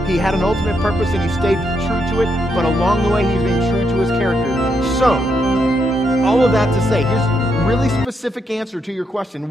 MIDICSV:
0, 0, Header, 1, 2, 480
1, 0, Start_track
1, 0, Tempo, 490196
1, 519, Time_signature, 4, 2, 24, 8
1, 7881, End_track
2, 0, Start_track
2, 0, Title_t, "Pipe organ"
2, 0, Program_c, 0, 19
2, 0, Note_on_c, 0, 26, 98
2, 0, Note_on_c, 0, 38, 93
2, 43, Note_on_c, 0, 81, 73
2, 150, Note_off_c, 0, 81, 0
2, 166, Note_on_c, 0, 79, 65
2, 266, Note_off_c, 0, 79, 0
2, 285, Note_on_c, 0, 81, 88
2, 390, Note_off_c, 0, 81, 0
2, 396, Note_on_c, 0, 65, 82
2, 474, Note_off_c, 0, 26, 0
2, 474, Note_off_c, 0, 38, 0
2, 499, Note_off_c, 0, 65, 0
2, 517, Note_on_c, 0, 41, 110
2, 517, Note_on_c, 0, 81, 127
2, 518, Note_on_c, 0, 29, 105
2, 624, Note_off_c, 0, 81, 0
2, 635, Note_on_c, 0, 77, 85
2, 742, Note_off_c, 0, 77, 0
2, 756, Note_on_c, 0, 74, 80
2, 863, Note_off_c, 0, 74, 0
2, 871, Note_on_c, 0, 65, 92
2, 980, Note_off_c, 0, 65, 0
2, 994, Note_on_c, 0, 81, 75
2, 1101, Note_off_c, 0, 81, 0
2, 1118, Note_on_c, 0, 79, 78
2, 1218, Note_off_c, 0, 79, 0
2, 1242, Note_on_c, 0, 81, 80
2, 1345, Note_off_c, 0, 81, 0
2, 1359, Note_on_c, 0, 65, 81
2, 1463, Note_off_c, 0, 29, 0
2, 1463, Note_off_c, 0, 41, 0
2, 1463, Note_off_c, 0, 65, 0
2, 1482, Note_on_c, 0, 29, 93
2, 1482, Note_on_c, 0, 41, 89
2, 1482, Note_on_c, 0, 81, 96
2, 1584, Note_off_c, 0, 81, 0
2, 1609, Note_on_c, 0, 77, 92
2, 1708, Note_off_c, 0, 77, 0
2, 1721, Note_on_c, 0, 74, 89
2, 1824, Note_off_c, 0, 74, 0
2, 1842, Note_on_c, 0, 65, 74
2, 1944, Note_off_c, 0, 65, 0
2, 1959, Note_on_c, 0, 81, 88
2, 2061, Note_off_c, 0, 81, 0
2, 2080, Note_on_c, 0, 79, 66
2, 2176, Note_off_c, 0, 79, 0
2, 2197, Note_on_c, 0, 81, 91
2, 2299, Note_off_c, 0, 81, 0
2, 2323, Note_on_c, 0, 65, 88
2, 2401, Note_off_c, 0, 29, 0
2, 2401, Note_off_c, 0, 41, 0
2, 2417, Note_off_c, 0, 65, 0
2, 2438, Note_on_c, 0, 79, 127
2, 2440, Note_on_c, 0, 34, 107
2, 2440, Note_on_c, 0, 46, 121
2, 2539, Note_off_c, 0, 79, 0
2, 2559, Note_on_c, 0, 77, 94
2, 2660, Note_off_c, 0, 77, 0
2, 2672, Note_on_c, 0, 74, 91
2, 2776, Note_off_c, 0, 74, 0
2, 2798, Note_on_c, 0, 65, 81
2, 2900, Note_off_c, 0, 65, 0
2, 2912, Note_on_c, 0, 79, 86
2, 3016, Note_off_c, 0, 79, 0
2, 3032, Note_on_c, 0, 77, 89
2, 3132, Note_off_c, 0, 77, 0
2, 3148, Note_on_c, 0, 79, 82
2, 3255, Note_off_c, 0, 79, 0
2, 3277, Note_on_c, 0, 65, 90
2, 3380, Note_off_c, 0, 65, 0
2, 3398, Note_on_c, 0, 79, 92
2, 3399, Note_on_c, 0, 53, 78
2, 3501, Note_off_c, 0, 79, 0
2, 3520, Note_on_c, 0, 77, 99
2, 3538, Note_off_c, 0, 53, 0
2, 3622, Note_off_c, 0, 77, 0
2, 3635, Note_on_c, 0, 74, 88
2, 3740, Note_off_c, 0, 74, 0
2, 3759, Note_on_c, 0, 65, 79
2, 3862, Note_off_c, 0, 65, 0
2, 3873, Note_on_c, 0, 79, 89
2, 3978, Note_off_c, 0, 79, 0
2, 3997, Note_on_c, 0, 77, 72
2, 4095, Note_off_c, 0, 77, 0
2, 4113, Note_on_c, 0, 79, 85
2, 4218, Note_off_c, 0, 79, 0
2, 4234, Note_on_c, 0, 65, 83
2, 4316, Note_off_c, 0, 46, 0
2, 4317, Note_off_c, 0, 34, 0
2, 4333, Note_off_c, 0, 65, 0
2, 4352, Note_on_c, 0, 36, 111
2, 4352, Note_on_c, 0, 48, 112
2, 4352, Note_on_c, 0, 79, 127
2, 4457, Note_off_c, 0, 79, 0
2, 4466, Note_on_c, 0, 76, 86
2, 4512, Note_on_c, 0, 60, 77
2, 4573, Note_off_c, 0, 76, 0
2, 4595, Note_on_c, 0, 72, 93
2, 4652, Note_off_c, 0, 60, 0
2, 4698, Note_off_c, 0, 72, 0
2, 4717, Note_on_c, 0, 64, 85
2, 4820, Note_off_c, 0, 64, 0
2, 4830, Note_on_c, 0, 79, 81
2, 4935, Note_off_c, 0, 79, 0
2, 4958, Note_on_c, 0, 77, 72
2, 4999, Note_on_c, 0, 60, 85
2, 5055, Note_off_c, 0, 77, 0
2, 5071, Note_on_c, 0, 79, 81
2, 5137, Note_off_c, 0, 60, 0
2, 5176, Note_off_c, 0, 79, 0
2, 5189, Note_on_c, 0, 64, 81
2, 5295, Note_off_c, 0, 64, 0
2, 5312, Note_on_c, 0, 79, 84
2, 5313, Note_on_c, 0, 55, 75
2, 5416, Note_off_c, 0, 79, 0
2, 5432, Note_on_c, 0, 76, 97
2, 5452, Note_off_c, 0, 55, 0
2, 5468, Note_on_c, 0, 60, 78
2, 5536, Note_off_c, 0, 76, 0
2, 5549, Note_on_c, 0, 72, 80
2, 5609, Note_off_c, 0, 60, 0
2, 5654, Note_off_c, 0, 72, 0
2, 5674, Note_on_c, 0, 64, 75
2, 5777, Note_off_c, 0, 64, 0
2, 5788, Note_on_c, 0, 79, 78
2, 5894, Note_off_c, 0, 79, 0
2, 5914, Note_on_c, 0, 77, 67
2, 5951, Note_on_c, 0, 60, 73
2, 6013, Note_off_c, 0, 77, 0
2, 6035, Note_on_c, 0, 79, 91
2, 6092, Note_off_c, 0, 60, 0
2, 6139, Note_off_c, 0, 79, 0
2, 6152, Note_on_c, 0, 64, 86
2, 6230, Note_off_c, 0, 36, 0
2, 6230, Note_off_c, 0, 48, 0
2, 6252, Note_off_c, 0, 64, 0
2, 6264, Note_on_c, 0, 33, 101
2, 6266, Note_on_c, 0, 77, 125
2, 6267, Note_on_c, 0, 45, 108
2, 6374, Note_off_c, 0, 77, 0
2, 6389, Note_on_c, 0, 72, 88
2, 6429, Note_on_c, 0, 60, 74
2, 6496, Note_off_c, 0, 72, 0
2, 6505, Note_on_c, 0, 65, 75
2, 6572, Note_off_c, 0, 60, 0
2, 6614, Note_off_c, 0, 65, 0
2, 6632, Note_on_c, 0, 57, 77
2, 6738, Note_off_c, 0, 57, 0
2, 6758, Note_on_c, 0, 77, 72
2, 6861, Note_off_c, 0, 77, 0
2, 6876, Note_on_c, 0, 76, 68
2, 6916, Note_on_c, 0, 60, 75
2, 6976, Note_off_c, 0, 76, 0
2, 6991, Note_on_c, 0, 77, 68
2, 7056, Note_off_c, 0, 60, 0
2, 7098, Note_off_c, 0, 77, 0
2, 7112, Note_on_c, 0, 65, 73
2, 7201, Note_off_c, 0, 33, 0
2, 7202, Note_off_c, 0, 45, 0
2, 7213, Note_off_c, 0, 65, 0
2, 7234, Note_on_c, 0, 46, 86
2, 7234, Note_on_c, 0, 77, 105
2, 7236, Note_on_c, 0, 34, 94
2, 7341, Note_off_c, 0, 77, 0
2, 7357, Note_on_c, 0, 73, 74
2, 7401, Note_on_c, 0, 61, 71
2, 7463, Note_off_c, 0, 73, 0
2, 7484, Note_on_c, 0, 65, 76
2, 7542, Note_off_c, 0, 61, 0
2, 7588, Note_off_c, 0, 65, 0
2, 7600, Note_on_c, 0, 53, 69
2, 7701, Note_off_c, 0, 53, 0
2, 7704, Note_off_c, 0, 46, 0
2, 7705, Note_off_c, 0, 34, 0
2, 7719, Note_on_c, 0, 76, 70
2, 7721, Note_on_c, 0, 36, 77
2, 7721, Note_on_c, 0, 48, 84
2, 7827, Note_off_c, 0, 76, 0
2, 7835, Note_on_c, 0, 82, 93
2, 7881, Note_off_c, 0, 36, 0
2, 7881, Note_off_c, 0, 48, 0
2, 7881, Note_off_c, 0, 82, 0
2, 7881, End_track
0, 0, End_of_file